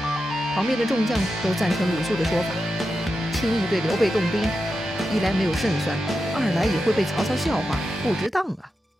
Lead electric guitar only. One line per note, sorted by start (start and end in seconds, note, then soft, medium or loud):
0.04 0.17 D6 loud
0.17 0.31 C6 loud
0.31 0.59 A#5 loud
1.70 1.97 C5 medium
1.99 2.26 C5 medium
2.26 2.51 E5 loud
2.51 3.03 D5 medium
3.88 4.14 C5 medium
4.15 4.44 C5 loud
4.42 4.69 E5 loud
4.71 5.23 D5 medium
6.07 6.33 E5 loud
6.36 6.64 D5 medium
6.62 6.88 B4 loud
6.91 7.42 D5 medium